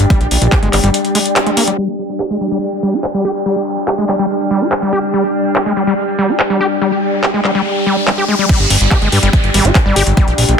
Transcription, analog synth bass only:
0.21 0.27 A#1 medium
0.31 0.38 A#1 loud
0.42 0.48 A#1 loud
0.63 0.69 G1 medium
0.73 0.80 G1 loud
0.84 0.90 G1 loud
8.60 8.66 G1 medium
8.70 8.77 G1 loud
8.81 8.87 G1 medium
9.02 9.08 G1 medium
9.12 9.19 G2 loud
9.23 9.29 G1 loud
9.44 9.50 G1 medium
9.54 9.61 G#1 loud
9.65 9.71 G1 medium
9.86 9.92 G1 medium
9.96 10.03 G1 loud
10.07 10.13 G1 medium
10.28 10.34 A#1 medium
10.38 10.45 A#1 loud
10.49 10.55 A#1 medium

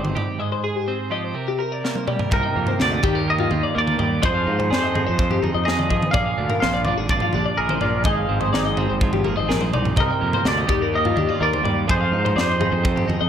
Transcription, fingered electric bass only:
0.00 0.15 G1 medium
2.32 2.43 C2 loud
2.56 2.67 F2 medium
2.81 3.03 D2 medium
3.04 3.49 D#2 medium
3.51 3.63 D#2 medium
3.76 3.98 D#2 medium
4.00 4.22 D#2 medium
4.24 4.46 F2 loud
4.47 4.70 G#2 loud
4.72 5.05 F2 medium
5.09 5.42 F2 medium
5.43 5.54 F2 medium
5.55 5.89 F2 medium
5.91 6.02 F3 medium
6.14 6.26 A#1 loud
6.38 6.50 D2 medium
6.63 6.96 A#1 medium
6.98 7.21 G#1 medium
7.34 7.45 A#1 medium
7.59 7.81 A#1 medium
7.82 8.05 A#1 medium
8.06 8.28 G#1 loud
8.29 8.52 G#1 medium
8.54 8.88 G#1 medium
8.91 9.24 G#1 medium
9.27 9.38 G#1 medium
9.39 9.49 G#1 medium
9.51 9.72 A#1 medium
9.75 9.96 C2 medium
9.97 10.09 C2 loud
10.22 10.33 F2 medium
10.45 10.68 D2 medium
10.69 11.14 D#2 medium
11.17 11.28 D#2 medium
11.41 11.63 D#2 medium
11.64 11.87 D#2 medium
11.90 12.11 F2 loud
12.12 12.35 G#2 medium
12.36 12.70 F2 medium
12.72 13.06 F2 medium
13.09 13.20 F2 medium
13.21 13.28 F2 medium

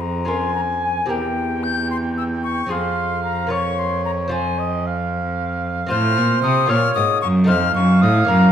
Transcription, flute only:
0.01 0.30 A#5 medium
0.28 0.54 C6 medium
0.55 0.61 A#5 medium
0.82 1.09 G#5 medium
1.09 1.65 G5 medium
1.63 1.90 G6 loud
1.91 1.97 C6 medium
2.18 2.24 E6 medium
2.43 2.72 C#6 loud
2.71 3.23 C6 medium
3.24 3.52 A#5 medium
3.51 3.80 C#6 loud
3.79 4.05 C6 medium
4.05 4.11 A#5 loud
4.32 4.84 G#5 medium
5.90 6.40 F6 loud
6.43 6.71 D#6 loud
6.70 6.94 F6 loud
6.95 7.21 D#6 loud
7.21 7.28 C#6 loud
7.48 7.75 F6 loud
7.75 8.03 C#6 loud
8.02 8.28 D#6 loud
8.28 8.51 A#5 loud

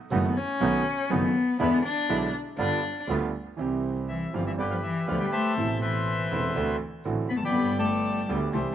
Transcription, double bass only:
0.11 0.32 F#1 loud
0.60 0.81 B1 medium
1.10 1.31 F#1 medium
1.59 1.80 E2 medium
2.09 2.30 B1 medium
2.58 2.79 G1 medium
3.08 3.29 D2 medium
3.59 4.29 C2 medium
4.33 4.54 G1 medium
4.58 4.79 G1 medium
5.08 5.28 D2 medium
5.57 6.27 A1 medium
6.30 6.51 E1 medium
6.56 6.76 D2 medium
7.05 7.26 A1 medium
7.29 7.54 F1 soft
7.55 8.25 G1 medium
8.29 8.49 D2 medium
8.53 8.74 C2 medium

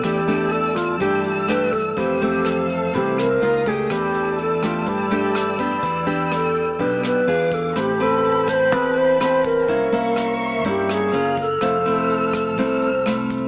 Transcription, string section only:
0.00 1.93 D5 medium
0.00 3.38 E6 medium
0.06 1.96 A5 medium
1.98 3.41 A4 medium
1.98 3.89 F5 medium
3.43 3.90 A#4 medium
3.43 3.90 D#6 medium
3.90 7.24 D5 medium
3.90 5.81 A5 medium
3.90 7.25 E6 medium
5.84 7.27 G5 medium
7.27 7.75 G#4 medium
7.27 7.75 F5 medium
7.27 7.75 D6 medium
7.75 9.67 G5 medium
7.75 9.67 A5 medium
7.75 9.67 B5 medium
9.68 11.11 A#4 medium
9.68 11.12 E5 medium
9.68 11.12 C#6 medium
11.12 11.61 A#4 medium
11.12 11.59 F6 medium
11.12 11.61 F#6 medium
11.60 13.48 A4 medium
11.60 13.48 E6 medium
11.60 13.48 F6 medium

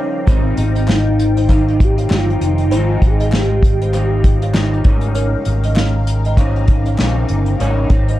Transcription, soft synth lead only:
0.30 0.94 C4 loud
0.92 1.52 D#4 medium
1.52 1.85 D#4 medium
1.83 2.16 G4 loud
2.15 2.46 F4 medium
2.45 2.77 D#4 loud
2.76 3.08 F4 loud
3.07 3.37 G#4 loud
3.36 4.56 G4 loud

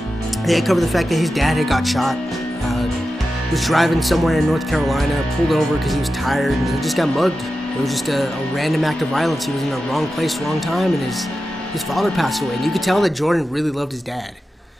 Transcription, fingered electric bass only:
0.06 0.30 A1 medium
0.36 0.73 A2 loud
0.81 1.05 A1 medium
1.41 1.53 B1 loud
1.71 1.95 F#2 medium
2.61 2.91 G#1 medium
2.90 3.02 F#2 loud
3.21 3.65 B1 loud
3.63 3.88 B2 medium
3.94 4.31 B1 medium
4.40 4.52 D#2 medium
4.70 4.94 B1 loud
5.00 5.46 B1 loud
5.44 5.69 B2 medium
5.74 6.11 B1 loud
6.19 6.32 D#2 medium
6.50 6.74 B1 loud

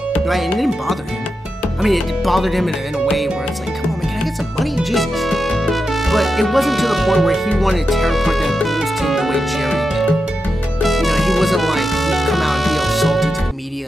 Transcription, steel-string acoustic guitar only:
0.15 0.52 E3 soft
0.15 0.52 A3 soft
0.15 0.53 C#4 soft
0.15 0.53 E4 medium
0.52 1.07 D3 medium
0.52 1.08 A3 medium
0.52 1.08 C4 medium
0.52 1.06 F#4 medium
1.08 1.26 A3 medium
1.08 1.26 C4 medium
1.08 1.26 F#4 medium
1.26 muted steel-string acoustic guitar stroke medium
1.63 1.99 E3 soft
1.63 2.00 A3 soft
1.63 2.00 C#4 medium
1.63 2.00 E4 medium
2.00 2.55 B2 medium
2.00 2.55 E3 medium
2.00 2.55 G#3 medium
2.00 2.55 B3 medium
2.00 2.53 E4 medium
2.55 2.71 E3 medium
2.55 2.73 G#3 medium
2.55 2.73 B3 medium
2.55 2.73 E4 medium
2.73 muted steel-string acoustic guitar stroke medium
3.10 3.46 E3 soft
3.10 3.46 A3 medium
3.10 3.48 C#4 medium
3.10 3.48 E4 medium
3.46 4.02 D3 medium
3.46 4.02 A3 medium
3.46 4.03 C4 medium
3.46 4.02 F#4 medium
4.03 4.21 A3 medium
4.03 4.21 C4 medium
4.03 4.21 F#4 medium
4.22 muted steel-string acoustic guitar stroke medium
4.57 4.93 E3 soft
4.57 4.94 A3 soft
4.57 4.95 C#4 medium
4.57 4.95 E4 medium
4.94 5.49 B2 medium
4.94 5.49 E3 medium
4.94 5.49 G#3 medium
4.94 5.50 B3 medium
4.94 5.48 E4 medium
5.50 5.67 E3 medium
5.50 5.68 G#3 medium
5.50 5.68 B3 medium
5.50 5.68 E4 medium
5.69 muted steel-string acoustic guitar stroke medium
6.05 6.41 E3 soft
6.05 6.42 A3 medium
6.05 6.42 C#4 medium
6.05 6.43 E4 medium
6.42 6.96 D3 medium
6.42 6.97 A3 medium
6.42 6.97 C4 medium
6.42 6.96 F#4 medium
6.97 7.16 A3 medium
6.97 7.15 C4 medium
6.97 7.15 F#4 medium
7.16 muted steel-string acoustic guitar stroke medium
7.51 7.88 E3 medium
7.51 7.88 A3 soft
7.51 7.89 C#4 medium
7.51 7.89 E4 medium
7.88 8.43 B2 medium
7.88 8.43 E3 medium
7.88 8.43 G#3 medium
7.88 8.44 B3 medium
7.88 8.42 E4 medium
8.44 8.62 E3 medium
8.44 8.62 G#3 medium
8.44 8.62 B3 medium
8.44 8.61 E4 medium
8.63 muted steel-string acoustic guitar stroke medium
8.99 9.35 E3 soft
8.99 9.35 A3 medium
8.99 9.36 C#4 medium
8.99 9.36 E4 soft
9.35 9.90 D3 medium
9.35 9.90 A3 medium
9.35 9.91 C4 medium
9.35 9.89 F#4 medium
9.90 10.08 A3 medium
9.90 10.09 C4 medium
9.90 10.08 F#4 medium
10.09 muted steel-string acoustic guitar stroke medium
10.46 10.82 E3 soft
10.46 10.82 A3 medium
10.46 10.82 C#4 medium
10.46 10.83 E4 medium
10.82 11.36 B2 medium
10.82 11.37 E3 medium
10.82 11.37 G#3 medium
10.82 11.37 B3 medium
10.82 11.36 E4 medium
11.37 11.54 E3 medium
11.37 11.55 G#3 medium
11.37 11.55 B3 medium
11.37 11.55 E4 medium
11.55 muted steel-string acoustic guitar stroke medium
11.92 12.28 E3 soft
11.92 12.28 A3 medium
11.92 12.29 C#4 medium
11.92 12.29 E4 medium
12.28 12.83 D3 medium
12.28 12.83 A3 medium
12.28 12.84 C4 medium
12.28 12.83 F#4 medium
12.84 13.01 A3 medium
12.84 13.02 C4 medium
12.84 13.01 F#4 medium
13.03 muted steel-string acoustic guitar stroke medium
13.39 13.51 E3 soft
13.39 13.51 A3 medium
13.39 13.51 C#4 medium
13.39 13.51 E4 medium

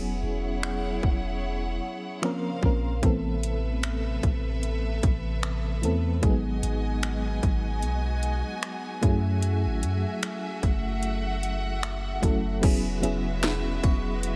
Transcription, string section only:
0.00 2.21 E4 medium
0.00 2.21 G#4 medium
0.00 2.21 C#5 medium
0.00 2.21 F#5 medium
2.23 3.02 C#3 medium
2.23 3.02 A#4 medium
2.23 3.02 C5 medium
2.23 3.02 F5 medium
3.03 6.20 C3 medium
3.03 6.20 A4 medium
3.03 6.20 B4 medium
3.03 6.20 E5 medium
6.23 9.00 B3 medium
6.23 12.59 F#4 medium
6.23 9.00 D#5 medium
6.23 10.59 G#5 medium
9.03 12.60 A3 medium
9.03 12.60 E5 medium
10.63 12.61 F#5 medium
12.63 14.35 C#3 medium
12.63 14.35 G#3 medium
12.63 14.35 F#4 medium
12.63 14.35 B4 medium
12.63 14.35 E5 medium

